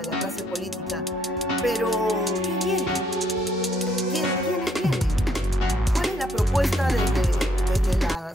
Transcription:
Already playing: synth drone F#3 C#4 F#4, ambient pad F#4 C#5, riser
0.04 closed hi-hat
0.12 distorted electric guitar F#3 C#4 F#4
0.21 closed hi-hat
0.38 ambient pad A5, closed hi-hat
0.55 closed hi-hat
0.73 closed hi-hat
0.90 closed hi-hat
1.07 closed hi-hat
1.24 closed hi-hat
1.41 closed hi-hat
1.49 distorted electric guitar F#3 C#4 F#4
1.58 closed hi-hat
1.75 closed hi-hat
1.93 closed hi-hat
2.10 closed hi-hat
2.27 synth drone B3, closed hi-hat, shaker
2.35 shaker
2.44 closed hi-hat
2.61 closed hi-hat, shaker
2.78 closed hi-hat, shaker
2.87 distorted electric guitar F#3 C#4 F#4
2.95 closed hi-hat, shaker
3.13 closed hi-hat, shaker
3.21 shaker
3.30 closed hi-hat, shaker
3.47 closed hi-hat
3.64 closed hi-hat, shaker
3.73 shaker
3.81 closed hi-hat
3.98 closed hi-hat, shaker
4.15 closed hi-hat, shaker
4.24 distorted electric guitar F#3 C#4 F#4
4.67 snare
4.75 snare
4.84 mid tom
4.93 snare
5.01 detuned saw bass F#1, synth drone F#3 C#4 F#4, kick, closed hi-hat, impact, shaker
5.10 closed hi-hat, shaker
5.18 kick, closed hi-hat
5.27 snare
5.35 snare, closed hi-hat, shaker
5.44 closed hi-hat
5.53 detuned saw bass F#1, closed hi-hat, shaker
5.61 distorted electric guitar F#3 C#4 F#4
5.70 detuned saw bass A1, closed hi-hat, shaker
5.87 kick, closed hi-hat, shaker
5.95 snare, shaker
6.04 snare, closed hi-hat, shaker
6.21 closed hi-hat
6.30 closed hi-hat
6.38 detuned saw bass F#2, kick, closed hi-hat, shaker
6.47 closed hi-hat, shaker
6.55 kick, closed hi-hat
6.64 snare
6.73 snare, closed hi-hat, shaker
6.81 closed hi-hat
6.90 detuned saw bass F#1, snare, closed hi-hat, shaker
6.98 distorted electric guitar F#3 C#4 F#4
7.07 detuned saw bass A1, closed hi-hat, shaker
7.15 snare
7.24 kick, closed hi-hat, shaker
7.33 shaker
7.41 detuned saw bass F#1, snare, closed hi-hat, shaker
7.58 closed hi-hat
7.67 closed hi-hat
7.75 detuned saw bass F#1, synth drone B3, kick, closed hi-hat, shaker
7.84 closed hi-hat, shaker
7.93 kick, closed hi-hat
8.01 snare
8.10 snare, closed hi-hat, shaker

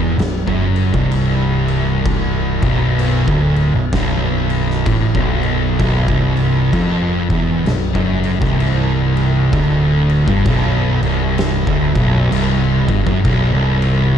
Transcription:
Already playing: picked electric bass E1, distorted electric guitar E2
0.18 picked electric bass B0, distorted electric guitar B1, snare, crash
0.47 picked electric bass F#1, distorted electric guitar F#2, kick
0.76 crash
0.94 picked electric bass C1, distorted electric guitar C2, kick
1.11 crash
1.68 crash
2.06 kick, crash
2.62 picked electric bass B0, distorted electric guitar B1, kick, crash
2.99 crash
3.27 picked electric bass D1, distorted electric guitar D2, kick
3.56 crash
3.74 picked electric bass B0, distorted electric guitar B1
3.93 picked electric bass B0, distorted electric guitar B1, kick, snare, crash
4.50 crash
4.70 snare
4.86 picked electric bass A1, distorted electric guitar A2, kick, crash
5.15 picked electric bass B0, distorted electric guitar B1, kick
5.43 crash
5.79 picked electric bass B0, distorted electric guitar B1, kick, crash
6.08 picked electric bass C1, distorted electric guitar C2, kick
6.37 crash
6.73 picked electric bass F1, distorted electric guitar F2, kick, crash
7.30 picked electric bass E1, distorted electric guitar E2, kick, crash
7.66 picked electric bass B0, distorted electric guitar B1, snare, crash
7.94 picked electric bass F#1, distorted electric guitar F#2, kick
8.24 crash
8.40 picked electric bass C1, distorted electric guitar C2, kick, snare
8.60 crash
9.17 crash
9.52 picked electric bass D1, distorted electric guitar D2, kick, crash
10.10 crash
10.27 picked electric bass G1, distorted electric guitar G2, kick
10.45 picked electric bass B0, distorted electric guitar B1, kick, crash
11.02 picked electric bass C1, distorted electric guitar C2, crash
11.38 snare, crash
11.67 picked electric bass D1, distorted electric guitar D2, kick
11.94 picked electric bass B0, distorted electric guitar B1, kick, crash
12.31 picked electric bass C1, distorted electric guitar C2, crash
12.88 picked electric bass G1, distorted electric guitar G2, kick, crash
13.06 picked electric bass F#1, distorted electric guitar F#2, kick
13.24 picked electric bass B0, distorted electric guitar B1, kick, crash
13.52 picked electric bass C1, distorted electric guitar C2
13.82 crash

